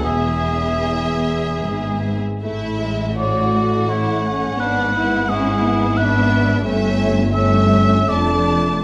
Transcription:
X:1
M:3/4
L:1/8
Q:1/4=82
K:A
V:1 name="Violin section"
e4- e z | e2 c f3- | f4 e2 | e2 e2 a2 |]
V:2 name="Cor anglais"
G4- G z | z2 d2 c2 | B2 G2 B2 | z2 e2 d2 |]
V:3 name="Violin section"
G4- G z | E2 F2 E C | D E E2 D2 | C2 C2 D2 |]
V:4 name="Viola section"
B,4- B, z | A, G, A,4 | B,2 C B, B,2 | A,2 A,2 A,2 |]
V:5 name="Cello section" clef=bass
E,,4 G,, z | A,,6 | G,,6 | =G,,4 =F,,2 |]
V:6 name="Double bass section" clef=bass
E,,,4 G,,, z | A,,,6 | G,,,6 | =G,,,4 =F,,,2 |]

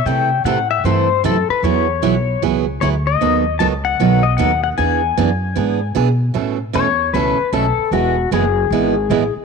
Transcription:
X:1
M:4/4
L:1/8
Q:"Swing" 1/4=152
K:A
V:1 name="Pedal steel guitar"
=g2 f e =c2 A B | c4 z2 c ^d- | ^d2 a f2 d f f | g6 z2 |
z2 c2 B2 A2 | F2 G4- G z |]
V:2 name="Steel-string acoustic guitar"
[=C,E,A,EA] z [C,E,A,EA] z [C,E,A,EA] z [C,E,A,EA] z | [E,F,B,EG] z [E,F,B,EG] z [E,F,B,EG] z [E,F,B,EG] z | [^D,F,B,^DA] z [D,F,B,DA] z [D,F,B,DA] z [D,F,B,DA] z | [E,B,DG] z [E,B,DG] z [E,B,DG] z [E,B,DG] z |
[B,,E,A,CA] z [B,,E,A,CA] z [B,,E,A,CA] z [B,,E,A,CA] z | [E,G,B,EG] z [E,G,B,EG] z [E,G,B,EG] z [E,G,B,EG] z |]
V:3 name="Upright bass" clef=bass
=C,2 A,,2 =G,,2 F,, z | E,,2 B,,,2 C,,2 D,,2 | ^D,,2 C,,2 B,,,2 D,,2 | E,,2 F,,2 G,,2 B,,2 |
A,,2 E,,2 C,, z B,,, z | E,,,2 F,,,2 G,,,2 A,,, z |]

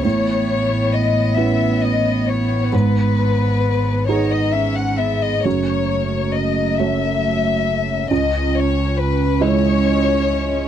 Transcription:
X:1
M:6/8
L:1/16
Q:3/8=45
K:F#dor
V:1 name="Violin section"
c4 d2 e2 d2 c2 | B6 c d e f e d | c4 d2 e6 | d2 c2 B2 c6 |]
V:2 name="Cello"
B,12- | B,6 D2 C2 B,2 | A,12 | C12 |]
V:3 name="Felt piano"
A,,6 [B,CE]6 | G,,6 [B,DG]6 | F,,6 [A,Fc]6 | C,,6 [G,Ed]6 |]
V:4 name="Double bass" clef=bass
A,,,12 | G,,,12 | F,,,12 | C,,12 |]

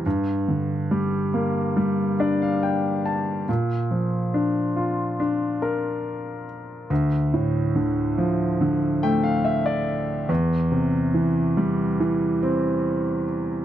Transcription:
X:1
M:4/4
L:1/16
Q:1/4=70
K:Dm
V:1 name="Grand piano"
z8 z2 d f g2 a2 | z16 | z8 z2 g f e d3 | z16 |]
V:2 name="Grand piano" clef=bass
G,,2 D,2 G,2 B,2 G,2 D6 | B,,2 F,2 D2 F2 D2 B6 | D,,2 A,,2 D,2 F,2 D,2 A,6 | E,,2 C,2 E,2 G,2 E,2 C6 |]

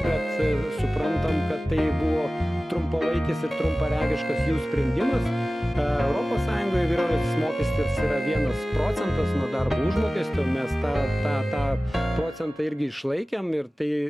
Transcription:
X:1
M:4/4
L:1/16
Q:1/4=121
K:Bbm
V:1 name="Alto saxophone"
c4 B2 G2 F2 F4 F2- | F8- F2 z2 d4 | c4 B4 F2 F4 F2- | F12 d4 |
c4 A4 A6 z2 | B3 =G4 B c6 z2 | f2 z12 z2 |]
V:2 name="Grand piano"
[A,EFc]6 z2 [A,EFc]6 [E,B,E=Ge]2- | [E,B,E=Ge]4 z4 [B,EGe]6 z2 | [B,,B,DFc]6 z2 [B,DFc]6 z2 | [B,,B,DFc]6 z2 [B,DFc]6 z2 |
[A,EFc]6 z2 [A,EFc]6 [E,B,E=Ge]2- | [E,B,E=Ge]4 z4 [A,,C_GAe]6 z2 | [B,,,CFBd]2 z12 z2 |]
V:3 name="Fingered electric bass" clef=bass
F,,, z2 B,,,2 z A,,,2 z F,,, F,,2 z F,,, E,, =E,, | E,, z2 F,,2 z E,,2 z E,, E,2 z E,, C,, _C,, | B,,, z2 D,,2 z C,,2 z B,,, B,,2 z B,,, C,, _C,, | B,,, z2 D,,2 z C,,2 z B,,, B,,2 z B,,, =G,,, _G,,, |
F,,, z2 B,,,2 z A,,,2 z F,,, F,,2 z F,,, E,, =E,, | E,, z2 F,,2 z E,,2 A,,, A,,, A,,3 A,,, _C,,2 | B,,,2 z12 z2 |]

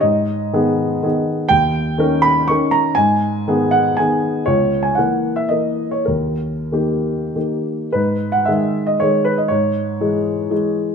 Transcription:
X:1
M:3/4
L:1/16
Q:1/4=118
K:G#m
V:1 name="Grand piano"
d8- d2 z2 | =g6 b2 c'2 a2 | g6 f2 g4 | c3 g f3 e d3 c |
A8- A2 z2 | B3 f e3 d c2 B d | c8- c2 z2 |]
V:2 name="Grand piano" clef=bass
G,,4 [D,B,G]4 [D,B,G]4 | D,,4 [D,CA]4 [D,CA]4 | G,,4 [D,B,G]4 [D,B,G]4 | C,,4 [E,A,A]4 [E,A,A]4 |
D,,4 [D,A,=G]4 [D,A,G]4 | G,,4 [D,G,G]4 [D,G,G]4 | G,,4 [E,G,G]4 [E,G,G]4 |]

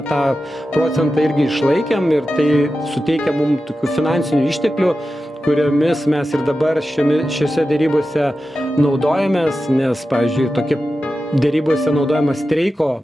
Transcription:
X:1
M:7/8
L:1/8
Q:1/4=134
K:Bbmix
V:1 name="Grand piano"
B z2 e z g z | B z2 e z g z | A z2 d z f z | A z2 d z f z |
B z2 e z g z | B z2 e z g z | A z2 d z f z | A z2 d z f z |]
V:2 name="Vibraphone"
z3 C z2 D | z3 C z2 D | z3 C z2 D | z3 C z2 D |
z3 C z2 D | z3 C z2 D | z3 C z2 D | z3 C z2 D |]
V:3 name="Harp" clef=bass
z4 D,3- | D,4 D,3 | z4 D,3- | D,4 D,3 |
C4 D,3 | C4 D,3 | B,4 D,3 | B,4 D,3 |]
V:4 name="Bassoon" clef=bass
C,,6- C,,- | C,,6- C,, | B,,6- B,,- | B,,6- B,, |
C,,6- C,,- | C,,6- C,, | B,,6- B,,- | B,,6- B,, |]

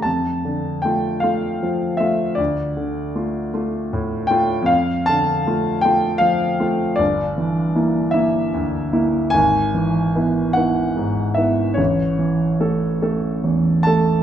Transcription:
X:1
M:12/8
L:1/8
Q:3/8=51
K:Dm
V:1 name="Grand piano"
a2 g f2 e d4 z g | f a2 g f2 d3 e2 z | ^g3 ^f2 e ^c3 z2 a |]
V:2 name="Grand piano"
F,, D, [A,F] [A,F] F, [A,F] D,, D, [A,F] [A,F] A,, [A,F] | F,, D, [A,F] [A,F] F, [A,F] G,,, E, [B,E] [B,E] D,, [B,E] | ^G,,, E, [=B,E] [B,E] ^G,, [B,E] A,,, E, [A,A] [A,A] E,, [A,A] |]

